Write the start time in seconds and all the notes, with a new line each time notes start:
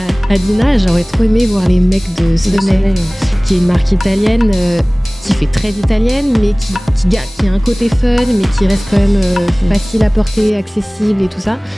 0.09 kick, snare
0.23 high woodblock
0.35 open hi-hat
0.62 kick
0.88 open hi-hat
1.13 kick, snare
1.40 open hi-hat
1.66 kick
1.92 open hi-hat
2.18 kick, snare
2.44 open hi-hat
2.58 high woodblock
2.70 kick
2.96 open hi-hat
3.22 kick, snare
3.48 open hi-hat
3.75 kick
4.01 open hi-hat, high woodblock
4.26 kick, snare
4.41 high woodblock
4.53 open hi-hat
4.79 kick
5.05 open hi-hat
5.31 kick, snare
5.57 open hi-hat
5.83 kick
6.09 open hi-hat
6.35 kick, snare
6.62 open hi-hat
6.76 high woodblock
6.88 kick
7.14 open hi-hat
7.39 kick, snare
7.66 open hi-hat
7.92 kick
8.18 open hi-hat, high woodblock
8.44 kick, snare
8.58 high woodblock
8.70 open hi-hat
8.96 kick
9.22 open hi-hat
9.36 high woodblock
9.48 kick, snare
9.75 open hi-hat
10.01 kick
10.27 open hi-hat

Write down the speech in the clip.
à Dina, j'aurais trop aimé voir les mecs de soleil, qui est une marque italienne, euh, qui fait très italienne, mais qui, qui, qui a un côté fun, mais qui reste quand même euh, Mm. facile à porter, accessible et tout ça.